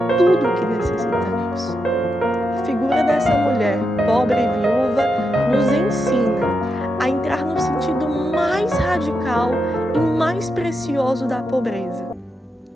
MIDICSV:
0, 0, Header, 1, 2, 480
1, 0, Start_track
1, 0, Key_signature, -5, "minor"
1, 0, Tempo, 700935
1, 807, Time_signature, 6, 3, 24, 8
1, 3675, Tempo, 727273
1, 4635, Tempo, 768246
1, 6075, Tempo, 819672
1, 6555, Tempo, 859599
1, 7774, End_track
2, 0, Start_track
2, 0, Title_t, "Grand piano"
2, 0, Program_c, 0, 0
2, 0, Control_c, 0, 64, 127
2, 0, Note_on_c, 0, 46, 51
2, 0, Note_on_c, 0, 53, 39
2, 0, Note_on_c, 0, 58, 41
2, 0, Note_on_c, 0, 61, 44
2, 0, Note_on_c, 0, 65, 64
2, 0, Note_on_c, 0, 70, 59
2, 0, Note_on_c, 0, 73, 70
2, 64, Note_on_c, 0, 72, 76
2, 74, Note_off_c, 0, 61, 0
2, 74, Note_on_c, 0, 61, 43
2, 92, Note_off_c, 0, 65, 0
2, 92, Control_c, 0, 64, 0
2, 95, Note_off_c, 0, 70, 0
2, 96, Note_off_c, 0, 58, 0
2, 98, Note_off_c, 0, 73, 0
2, 147, Note_off_c, 0, 53, 0
2, 183, Note_on_c, 0, 68, 61
2, 191, Note_on_c, 0, 53, 39
2, 197, Note_off_c, 0, 72, 0
2, 206, Control_c, 0, 64, 127
2, 275, Note_off_c, 0, 61, 0
2, 304, Note_on_c, 0, 70, 70
2, 312, Note_on_c, 0, 54, 34
2, 316, Note_off_c, 0, 68, 0
2, 392, Note_off_c, 0, 53, 0
2, 430, Note_on_c, 0, 53, 39
2, 440, Note_off_c, 0, 54, 0
2, 544, Note_on_c, 0, 68, 62
2, 555, Note_off_c, 0, 70, 0
2, 558, Note_on_c, 0, 61, 42
2, 630, Note_off_c, 0, 53, 0
2, 676, Note_on_c, 0, 58, 41
2, 754, Note_off_c, 0, 61, 0
2, 770, Note_on_c, 0, 70, 65
2, 775, Note_off_c, 0, 46, 0
2, 781, Note_on_c, 0, 42, 50
2, 796, Note_off_c, 0, 68, 0
2, 802, Note_off_c, 0, 58, 0
2, 818, Control_c, 0, 64, 0
2, 905, Note_on_c, 0, 58, 42
2, 924, Control_c, 0, 64, 127
2, 1034, Note_on_c, 0, 61, 44
2, 1108, Note_off_c, 0, 58, 0
2, 1150, Note_on_c, 0, 53, 37
2, 1233, Note_off_c, 0, 61, 0
2, 1267, Note_on_c, 0, 72, 68
2, 1269, Note_off_c, 0, 70, 0
2, 1279, Note_on_c, 0, 61, 39
2, 1351, Note_off_c, 0, 53, 0
2, 1394, Note_on_c, 0, 53, 39
2, 1477, Note_off_c, 0, 61, 0
2, 1516, Note_on_c, 0, 70, 70
2, 1519, Note_off_c, 0, 72, 0
2, 1528, Note_on_c, 0, 58, 42
2, 1596, Note_off_c, 0, 53, 0
2, 1648, Note_on_c, 0, 65, 42
2, 1722, Note_off_c, 0, 58, 0
2, 1761, Note_on_c, 0, 66, 38
2, 1841, Note_off_c, 0, 65, 0
2, 1885, Note_off_c, 0, 66, 0
2, 1888, Note_on_c, 0, 65, 42
2, 1999, Note_on_c, 0, 78, 72
2, 2003, Note_off_c, 0, 70, 0
2, 2015, Note_on_c, 0, 58, 43
2, 2080, Note_off_c, 0, 65, 0
2, 2119, Note_on_c, 0, 75, 64
2, 2124, Note_off_c, 0, 78, 0
2, 2127, Note_on_c, 0, 53, 42
2, 2204, Note_off_c, 0, 58, 0
2, 2209, Note_off_c, 0, 42, 0
2, 2232, Note_on_c, 0, 77, 78
2, 2244, Note_off_c, 0, 75, 0
2, 2247, Note_on_c, 0, 44, 57
2, 2248, Note_off_c, 0, 53, 0
2, 2263, Control_c, 0, 64, 0
2, 2360, Control_c, 0, 64, 127
2, 2372, Note_on_c, 0, 60, 46
2, 2496, Note_on_c, 0, 63, 43
2, 2562, Note_off_c, 0, 60, 0
2, 2611, Note_on_c, 0, 56, 42
2, 2682, Note_off_c, 0, 63, 0
2, 2717, Note_off_c, 0, 77, 0
2, 2729, Note_on_c, 0, 75, 71
2, 2735, Note_on_c, 0, 63, 45
2, 2798, Note_off_c, 0, 56, 0
2, 2847, Note_on_c, 0, 56, 39
2, 2917, Note_off_c, 0, 63, 0
2, 2955, Note_on_c, 0, 77, 72
2, 2961, Note_off_c, 0, 75, 0
2, 2963, Note_on_c, 0, 60, 47
2, 3032, Note_off_c, 0, 56, 0
2, 3077, Note_on_c, 0, 68, 44
2, 3148, Note_off_c, 0, 60, 0
2, 3177, Note_on_c, 0, 75, 71
2, 3186, Note_on_c, 0, 70, 38
2, 3191, Note_off_c, 0, 77, 0
2, 3264, Note_off_c, 0, 68, 0
2, 3304, Note_on_c, 0, 68, 46
2, 3308, Note_off_c, 0, 70, 0
2, 3414, Note_on_c, 0, 77, 73
2, 3423, Note_off_c, 0, 75, 0
2, 3427, Note_on_c, 0, 60, 42
2, 3499, Note_off_c, 0, 68, 0
2, 3548, Note_on_c, 0, 56, 43
2, 3623, Note_off_c, 0, 60, 0
2, 3645, Note_off_c, 0, 44, 0
2, 3654, Note_on_c, 0, 75, 77
2, 3664, Note_on_c, 0, 37, 51
2, 3666, Note_off_c, 0, 77, 0
2, 3672, Note_off_c, 0, 56, 0
2, 3687, Control_c, 0, 64, 0
2, 3782, Note_on_c, 0, 72, 70
2, 3783, Note_off_c, 0, 75, 0
2, 3785, Control_c, 0, 64, 127
2, 3786, Note_on_c, 0, 56, 46
2, 3883, Note_on_c, 0, 73, 69
2, 3896, Note_on_c, 0, 61, 46
2, 3907, Note_off_c, 0, 72, 0
2, 3982, Note_off_c, 0, 56, 0
2, 4021, Note_on_c, 0, 53, 42
2, 4097, Note_off_c, 0, 61, 0
2, 4136, Note_on_c, 0, 72, 65
2, 4139, Note_off_c, 0, 73, 0
2, 4146, Note_on_c, 0, 61, 45
2, 4220, Note_off_c, 0, 53, 0
2, 4263, Note_on_c, 0, 53, 41
2, 4342, Note_off_c, 0, 61, 0
2, 4367, Note_off_c, 0, 37, 0
2, 4368, Note_on_c, 0, 70, 66
2, 4377, Note_on_c, 0, 42, 53
2, 4385, Note_off_c, 0, 72, 0
2, 4388, Note_off_c, 0, 53, 0
2, 4406, Control_c, 0, 64, 0
2, 4491, Note_on_c, 0, 58, 42
2, 4501, Control_c, 0, 64, 127
2, 4621, Note_off_c, 0, 70, 0
2, 4624, Note_on_c, 0, 61, 44
2, 4693, Note_off_c, 0, 58, 0
2, 4735, Note_on_c, 0, 54, 40
2, 4816, Note_off_c, 0, 61, 0
2, 4853, Note_on_c, 0, 61, 40
2, 4932, Note_off_c, 0, 54, 0
2, 4982, Note_on_c, 0, 54, 39
2, 5050, Note_off_c, 0, 61, 0
2, 5076, Note_off_c, 0, 42, 0
2, 5094, Note_on_c, 0, 66, 65
2, 5103, Note_off_c, 0, 54, 0
2, 5108, Note_on_c, 0, 39, 49
2, 5118, Control_c, 0, 64, 0
2, 5218, Note_on_c, 0, 60, 43
2, 5234, Control_c, 0, 64, 127
2, 5340, Note_on_c, 0, 63, 40
2, 5410, Note_off_c, 0, 60, 0
2, 5469, Note_on_c, 0, 54, 37
2, 5532, Note_off_c, 0, 63, 0
2, 5575, Note_off_c, 0, 66, 0
2, 5580, Note_on_c, 0, 75, 67
2, 5586, Note_on_c, 0, 63, 38
2, 5658, Note_off_c, 0, 54, 0
2, 5705, Note_on_c, 0, 54, 37
2, 5779, Note_off_c, 0, 63, 0
2, 5805, Note_off_c, 0, 39, 0
2, 5818, Note_on_c, 0, 73, 66
2, 5825, Note_off_c, 0, 75, 0
2, 5827, Note_off_c, 0, 54, 0
2, 5828, Note_on_c, 0, 41, 47
2, 5836, Control_c, 0, 64, 0
2, 5946, Control_c, 0, 64, 127
2, 5957, Note_on_c, 0, 57, 38
2, 6089, Note_on_c, 0, 63, 37
2, 6149, Note_off_c, 0, 57, 0
2, 6189, Note_off_c, 0, 73, 0
2, 6207, Note_on_c, 0, 70, 53
2, 6211, Note_on_c, 0, 53, 35
2, 6271, Note_off_c, 0, 63, 0
2, 6309, Note_on_c, 0, 72, 57
2, 6318, Note_off_c, 0, 70, 0
2, 6318, Note_on_c, 0, 63, 37
2, 6392, Note_off_c, 0, 53, 0
2, 6430, Note_off_c, 0, 72, 0
2, 6434, Note_on_c, 0, 69, 52
2, 6443, Note_on_c, 0, 53, 32
2, 6508, Note_off_c, 0, 63, 0
2, 6509, Note_off_c, 0, 69, 0
2, 6520, Note_on_c, 0, 72, 39
2, 6535, Note_off_c, 0, 41, 0
2, 6558, Note_on_c, 0, 70, 55
2, 6560, Note_off_c, 0, 53, 0
2, 6560, Note_off_c, 0, 72, 0
2, 6565, Control_c, 0, 64, 0
2, 6567, Note_on_c, 0, 46, 43
2, 6661, Control_c, 0, 64, 127
2, 6688, Note_on_c, 0, 61, 33
2, 6806, Note_on_c, 0, 65, 33
2, 6875, Note_off_c, 0, 61, 0
2, 6923, Note_on_c, 0, 58, 30
2, 6995, Note_off_c, 0, 65, 0
2, 7055, Note_on_c, 0, 65, 31
2, 7113, Note_off_c, 0, 58, 0
2, 7167, Note_on_c, 0, 58, 29
2, 7238, Note_off_c, 0, 65, 0
2, 7279, Note_off_c, 0, 70, 0
2, 7283, Note_on_c, 0, 61, 31
2, 7353, Note_off_c, 0, 58, 0
2, 7402, Note_on_c, 0, 58, 30
2, 7470, Note_off_c, 0, 61, 0
2, 7525, Note_on_c, 0, 60, 26
2, 7590, Note_off_c, 0, 58, 0
2, 7640, Note_off_c, 0, 60, 0
2, 7640, Note_on_c, 0, 61, 30
2, 7757, Note_on_c, 0, 58, 29
2, 7774, Note_off_c, 0, 46, 0
2, 7774, Note_off_c, 0, 58, 0
2, 7774, Note_off_c, 0, 61, 0
2, 7774, End_track
0, 0, End_of_file